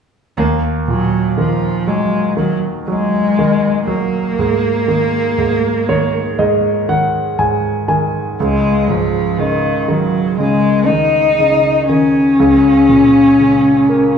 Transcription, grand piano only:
0.37 D#2
0.88 A#2
1.38 D#3
1.87 F#3
2.37 D#3
2.88 F#3
3.39 D#3
3.87 F#3
4.39 G#2
4.88 D#3
5.38 G#2
5.89 D#3 C#5
6.39 G#2 D#5
6.89 D#3 F#5
7.39 G#2 G#5
7.88 D#3 G#5
8.40 C#2
8.88 G#2
9.39 C#3
9.88 D#3
10.39 C#3
10.89 D#3
11.39 C#3
11.89 D#3
12.39 C#2
12.89 A#2
13.40 C#3
13.89 A#3

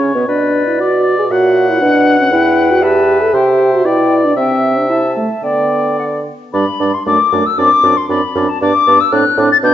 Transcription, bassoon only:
Already playing: C#3
0.15 B2
0.28 B2
1.31 A#2
1.82 B2
2.32 E2
3.33 C3
3.85 B2
4.37 C3
5.43 D3
6.54 G2
6.80 G2
7.06 F#2
7.32 F#2
7.58 F#2
7.84 F#2
8.09 F#2
8.36 F#2
8.61 G2
8.87 G2
9.12 A2
9.38 A2
9.63 B2

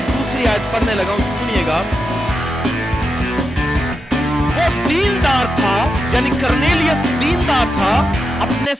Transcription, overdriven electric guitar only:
Already playing: E2 E3 G#3 B3 E4
0.25 G#3 B3 E4
0.29 E3
0.43 E2 B2 E3 G#3 B3
0.47 E4
0.80 E2 B2 E3 G#3
0.84 B3 E4
0.98 G#3 B3 E4
1.03 E3
1.17 E3 G#3 B3
1.22 E4
1.36 G#3 B3 E4
1.40 E3
1.71 G#3 B3 E4
1.75 E3
1.90 E2 B2 E3 G#3 B3
1.94 E4
2.27 E2
2.65 A2
3.02 E2
3.20 B2
3.38 E2
3.57 D3
3.75 E2
3.94 muted overdriven electric guitar stroke
4.12 D3
4.50 E2
4.69 A#2
4.87 E2
5.04 B2
5.20 E2
5.58 A2
5.95 E2
6.13 B2
6.32 E2
6.49 D3
6.67 G2
7.04 E2
7.41 D3
7.77 G2
8.14 E2
8.51 A2

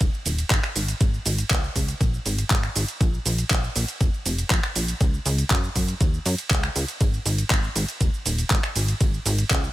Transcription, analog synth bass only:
0.01 D#1
0.26 D#1
0.51 G#1
0.76 G#1
1.01 G#1
1.26 G#1
1.51 C#2
1.76 C#2
2.01 A#1
2.26 G#1
2.51 G#1
2.76 G#1
3.01 A#1
3.26 A#1
3.51 A#1
3.76 A#1
4.01 F1
4.26 F1
4.51 A#1
4.76 A#1
5.01 C#2
5.26 C#2
5.51 F#2
5.76 F#2
6.01 D#2
6.26 F#2
6.51 C#2
6.76 C#2
7.01 G#1
7.26 G#1
7.51 G#1
7.76 G#1
8.01 D#1
8.26 D#1
8.51 G#1
8.76 G#1
9.01 G#1
9.26 G#1
9.51 C#2

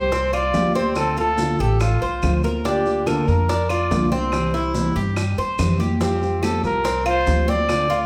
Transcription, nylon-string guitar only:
Already playing: G3 C4 G4
0.12 muted nylon-string guitar stroke
0.54 F3 G3 C4 G4
0.76 G3 C4 G4
0.96 D3 A3 C4 F4
1.17 A3 C4 F4
1.38 D3 A3 C4 F4
1.59 A3 C4 F4
1.81 muted nylon-string guitar stroke
2.22 D3 A3 C4 F4
2.44 A3 C4 F4
2.65 D3 A#3 D4 F4
2.86 A#3 D4 F4
3.06 D3 A#3 D4 F4
3.28 A#3 D4 F4
3.50 muted nylon-string guitar stroke
3.91 D3 A#3 D4 F4
4.11 A#3 D4 F4
4.33 C3 E3 G3 C4 E4
4.54 G3 C4 E4
4.75 C3 E3 G3 C4 E4
4.96 G3 C4 E4
5.17 muted nylon-string guitar stroke
5.59 C3 E3 G3 C4 E4
5.81 G3 C4 E4
6.01 F3 G3 C4 F4
6.22 G3 C4 F4
6.42 F3 G3 C4 F4
6.64 G3 C4 F4
6.85 muted nylon-string guitar stroke
7.27 F3 G3 C4 F4
7.47 G3 C4 F4
7.68 D3 A3 C4 F4
7.91 A3 C4

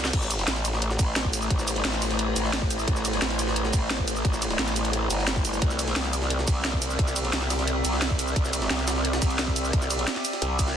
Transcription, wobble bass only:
Already playing: C2
0.13 A1
0.48 A1
0.99 A1
1.50 A1
1.85 A1
2.36 A1
2.88 A1
3.22 A1
3.73 A1
4.25 A1
4.59 A1
5.10 G1
5.62 C2
5.96 C2
6.48 C2
6.99 C2
7.33 C2
7.85 C2
8.36 C2
8.70 C2
9.22 C2
9.73 C2
10.42 C2

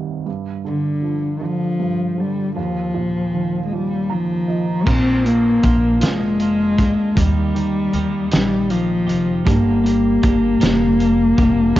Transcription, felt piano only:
Already playing: C2 G2 C3 D#3 G3
0.26 G2
0.65 D3
1.02 F3
1.41 D3
1.79 G2
2.18 D3
2.56 D#2
2.94 A#2
3.33 D#3
3.72 F3
4.09 D#3 A#5
4.48 F3 D#5
4.86 A#3
5.24 F4
5.62 A#3
6.00 F4
7.15 D#3
7.54 D#3
7.93 D#3
8.31 D#3
9.45 G3
9.84 G3
10.23 G3
10.61 G3
11.76 D3

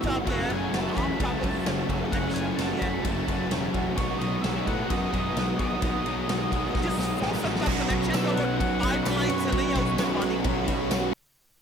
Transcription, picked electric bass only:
0.04 G#1
0.27 F#1
0.50 F#1
0.73 F#1
0.97 E2
1.20 C#2
1.43 C#2
1.67 F#1
1.89 F#1
2.13 F#1
2.35 F#1
2.58 F#1
2.82 F#1
3.05 F#1
3.28 F#1
3.51 E1
3.74 E1
3.98 B1
4.21 B1
4.44 B1
4.68 A2
4.91 F#2
5.14 F#2
5.37 B1
5.60 B1
5.82 B1
6.06 B1
6.29 B1
6.52 B1
6.75 B1
6.98 B1
7.21 A1
7.44 A1
7.67 B1
7.91 B1
8.14 B1
8.37 B1
8.61 B1
8.83 B1
9.06 B1
9.29 F#2
9.53 B1
9.76 B1
9.98 B1
10.21 B1
10.45 B1
10.68 B1
10.91 B1

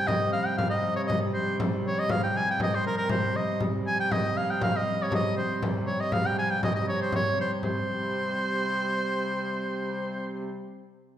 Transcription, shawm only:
0.07 D#5
0.33 F5
0.46 G5
0.58 F5
0.70 D#5
0.96 C#5
1.07 D#5
1.34 C5
1.87 C#5
1.99 D#5
2.11 F5
2.24 G5
2.37 G#5
2.51 G5
2.63 D#5
2.75 C5
2.87 A#4
2.98 A#4
3.11 C5
3.36 D#5
3.87 G#5
4.00 G5
4.12 D#5
4.37 F5
4.51 G5
4.63 F5
4.76 D#5
5.03 C#5
5.07 C#5
5.15 D#5
5.38 C5
5.87 C#5
6.00 D#5
6.13 F5
6.26 G5
6.39 G#5
6.50 G5
6.64 D#5
6.75 D#5
6.89 C#5
7.02 C5
7.15 C#5
7.41 C5
7.64 C5

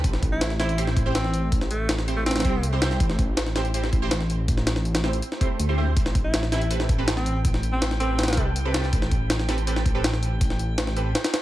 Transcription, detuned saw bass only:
0.04 A1
0.97 A1
2.45 C2
3.00 A1
3.93 A1
5.59 D2
5.97 A1
6.89 A1
8.37 C2
8.93 A1
9.86 A1

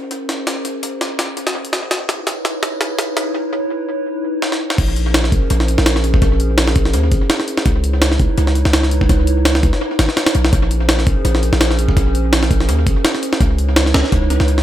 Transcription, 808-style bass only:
4.78 A#1
5.32 A#1
5.51 A#1
5.79 A#1
6.22 A#1
6.76 A#1
6.94 D#2
7.12 G#1
7.66 C#2
8.20 C#2
8.38 C#2
8.66 C#2
9.09 C#2
9.63 C#2
9.99 G#1
10.35 B1
10.53 A#1
11.07 A#1
11.25 A#1
11.53 A#1
11.97 A#1
12.51 A#1
12.69 D#2
12.87 G#1
13.41 C#2
13.95 C#2
14.12 C#2
14.40 C#2

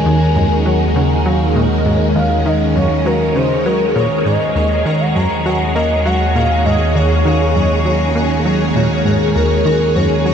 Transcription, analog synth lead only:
Already playing: G#5
0.66 F#5
1.26 F5
1.56 D#5
2.16 F5
2.46 D#5
2.76 C#5
3.06 A#4
3.36 C5
3.66 A#4
3.96 C#5
4.26 D#5
5.01 F#5
5.16 A#5
5.46 F#5
5.76 D#5
6.06 F#5
6.36 F5
6.66 D#5
6.96 C#5
9.36 A#4
9.96 C#5

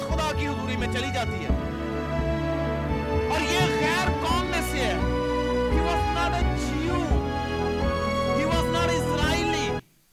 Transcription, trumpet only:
0.10 A4
0.79 F#4
1.48 E4
2.89 A4
4.29 F#4
5.01 B4
5.71 G#4
6.40 F#4
7.10 G#4
7.82 C#5
8.52 B4
9.22 G#4

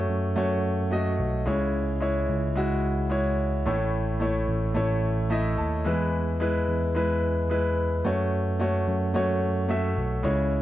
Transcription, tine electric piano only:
0.09 F#2
0.37 F#2
1.19 B1
1.47 C#2
2.29 C#2
3.66 A1
4.49 A1
4.76 A1
5.58 D#2
5.86 E2
6.68 E2
8.05 F#2
8.88 F#2
9.15 F#2
9.97 B1
10.25 C#2

